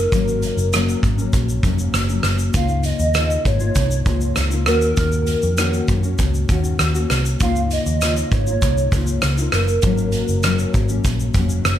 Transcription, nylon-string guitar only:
Already playing: A#3 D#4 F4
0.11 G#2 F#3 A#3 C#4
0.71 G#2 F#3 A#3 C#4
1.17 F#3 A#3 C#4
1.63 G#2 F#3 A#3 C#4
2.09 F#3 A#3 C#4
2.54 C#3 A#3 D#4 F4
3.14 C#3 A#3 D#4 F4
3.60 A#3 D#4 F4
4.05 C#3 A#3 D#4 F4
4.50 A#3 D#4 F4
4.66 D#3 A#3 C#4 F#4
5.56 D#3 A#3 C#4 F#4
6.02 A#3 C#4 F#4
6.49 D#3 A#3 C#4 F#4
6.95 A#3 C#4 F#4
7.40 C#3 A#3 D#4 F4
8.01 C#3 A#3 D#4 F4
8.47 A#3 D#4 F4
8.93 C#3 A#3 D#4 F4
9.38 A#3 D#4 F4
9.84 G#2 F#3 A#3 C#4
10.43 G#2 F#3 A#3 C#4
10.89 F#3 A#3 C#4
11.34 G#2 F#3 A#3 C#4

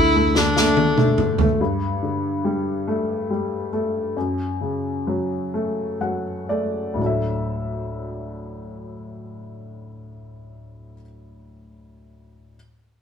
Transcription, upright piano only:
Already playing: D3 A3
0.16 A3
0.36 D3
0.58 A3
0.77 D3
0.99 A3
1.19 D3
1.40 A3
1.61 G2
2.03 D3
2.45 G3
2.88 A3
3.30 G3
3.73 A3
4.17 F#2
4.61 C#3
5.07 F#3
5.54 A3
6.01 F#3 F#5
6.49 A3 D5
6.93 D2 A2
6.98 F#3 D4
7.04 A4 E5

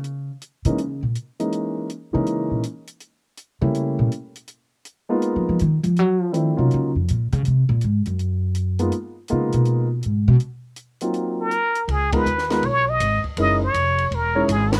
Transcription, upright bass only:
Already playing: C#3
0.65 C#3
1.03 A#2
2.15 C#3
2.51 A#2
3.62 C#3
3.99 A#2
5.36 F#3
5.49 F3
5.61 D#3
5.83 F3
5.99 F#3
6.22 F3
6.36 D#3
6.58 C3
6.74 C#3
6.95 F2
7.10 A#2
7.33 C#3
7.47 C3
7.69 A#2
7.84 G#2
8.07 F#2
9.32 C#3
9.54 B2
10.05 G#2
10.28 B2
11.88 C#2
12.25 D#2
12.62 B1
13.00 G#1
13.37 F#1
13.74 F1
14.11 E1
14.48 G#1

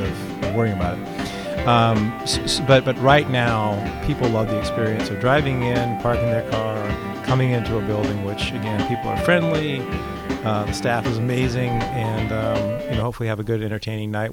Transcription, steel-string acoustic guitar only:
0.05 G2 D3 F3 B3 D4 G4
0.29 F3 B3 D4 G4
0.42 F3 B3 D4 G4
0.66 F3 B3 D4 G4
0.81 G2 D3 F3 B3 D4 G4
1.04 F3 B3 D4 G4
1.19 F3 B3 D4 G4
1.43 F3 B3 D4 G4
1.56 C3 G3 A#3 E4 G4
1.81 A#3 E4 G4
1.95 G3 A#3 E4 G4
2.19 A#3 E4 G4
2.32 C3 G3 A#3 E4 G4
2.56 A#3 E4 G4
2.70 G3 A#3 E4 G4
2.95 A#3 E4 G4
3.09 G2 D3 F3 B3 F4 G4
3.33 F3 B3 F4 G4
3.48 F3 B3 F4 G4
3.73 F3 B3 F4 G4
3.86 G2 D3 F3 B3 F4 G4
4.09 F3 B3 F4 G4
4.23 F3 B3 F4 G4
4.48 F3 B3 F4 G4
4.61 G2 D3 F3 B3 F4 G4
4.86 F3 B3 F4 G4
5.00 F3 B3 F4 G4
5.24 F3 B3 F4 G4
5.38 G2 D3 F3 B3 F4 G4
5.61 F3 B3 F4 G4
5.75 F3 B3 F4 G4
5.99 F3 B3 F4 G4
6.12 C3 G3 A#3 E4 G4
6.36 A#3 E4 G4
6.50 G3 A#3 E4 G4
6.74 A#3 E4 G4
6.89 C3 G3 A#3 E4 G4
7.13 A#3 E4 G4
7.27 G3 A#3 E4 G4
7.51 A#3 E4 G4
7.64 C3 G3 A#3 E4 G4
7.89 A#3 E4 G4
8.03 G3 A#3 E4 G4
8.27 A#3 E4 G4
8.40 C3 G3 A#3 E4 G4
8.63 A#3 E4 G4
8.77 G3 A#3 E4 G4
9.02 A#3 E4 G4
9.16 G2 D3 F3 B3 D4 G4
9.40 F3 B3 D4 G4
9.54 F3 B3 D4 G4
9.77 F3 B3 D4 G4
9.92 G2 D3 F3 B3 D4 G4
10.15 F3 B3 D4 G4
10.29 F3 B3 D4 G4
10.53 F3 B3 D4 G4
10.66 G2 D3 F3 B3 D4 G4
10.90 F3 B3 D4 G4
11.04 F3 B3 D4 G4
11.28 F3 B3 D4 G4
11.41 G2 D3 F3 B3 D4 G4
11.65 F3 B3 D4 G4
11.78 F3 B3 D4 G4
12.03 F3 B3 D4 G4
12.17 D3 F#3 C4 D4 A4
12.41 C4 D4 A4
12.55 F#3 C4 D4 A4
12.79 C4 D4 A4
12.92 D3 F#3 C4 D4 A4

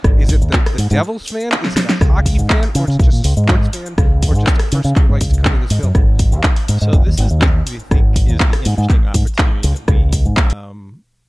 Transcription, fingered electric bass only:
0.04 G#1
0.42 D#2
0.78 G#2
0.91 G#2
2.01 C#2
2.38 G#2
2.75 C#3
2.88 C#3
3.00 B1
3.12 A#2
3.24 C#2
3.37 G#2
3.98 C#2
4.35 G#2
4.72 C#3
4.85 C#3
5.09 G#2
5.21 C#2
5.71 G#2
5.83 F#2
5.95 G#1
6.32 D#2
6.69 G#2
6.81 G#2
6.93 F#1
7.06 D#2
7.18 G#1
7.31 D#2
7.91 G#1
8.29 D#2
8.66 G#2
8.78 G#2
9.15 G#2
9.64 C#2
9.88 C#2
10.26 G#2

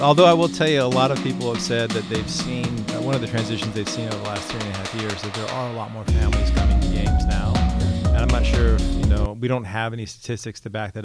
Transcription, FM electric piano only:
Already playing: F#3 C#4 F4
0.17 F#3 C#4 F4
0.91 F#3 C#4 F4
2.14 E3 B3 D#4
2.87 E3 B3 D#4
3.12 E3 B3 D#4
3.86 E3 B3 D#4
4.10 E3 B3 D#4
4.60 E3 B3
5.09 E3 B3 D#4
5.33 E3 B3 D#4
6.07 F#3 C#4 F4
6.81 F3 F#3 C#4
8.04 F#3 C#4 F4
8.78 F#3 C#4 F4

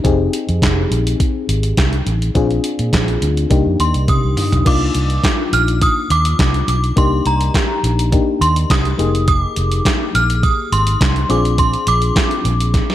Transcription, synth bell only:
3.80 C6
4.09 D#6
4.67 D6
5.53 F6
5.82 D#6
6.11 D6
6.69 D6
6.98 C6
7.27 A#5
8.41 C6
8.71 D#6
9.28 D#6
9.39 D6
10.15 F6
10.43 D#6
10.73 C6
11.30 D6
11.59 C6
11.88 D6

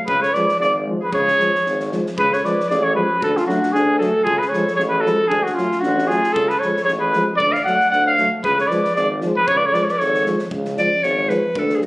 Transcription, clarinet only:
0.06 G#4
0.21 A4
0.33 B4
0.59 G#4
1.00 G#4
1.11 G#4
2.16 G#4
2.31 A4
2.44 B4
2.70 G#4
2.83 A4
2.95 G#4
3.19 F#4
3.34 C#4
3.46 D4
3.72 D4
3.98 F#4
4.24 F4
4.37 G#4
4.51 A4
4.76 G#4
4.91 G#4
5.01 F#4
5.28 D4
5.41 D4
5.53 C#4
5.80 D4
6.06 F4
6.32 F4
6.47 G#4
6.58 A4
6.84 G#4
6.99 G#4
7.37 A4
7.52 C#5
7.62 D5
7.89 D5
8.04 C#5
8.44 G#4
8.57 A4
8.70 B4
8.95 G#4
9.38 G#4
9.49 G#4
9.57 B4
9.65 A4
9.73 B4
9.82 A4
9.90 B4
9.97 A4
10.78 D5
11.03 C#5
11.30 B4
11.58 A4
11.75 G#4
11.83 F#4

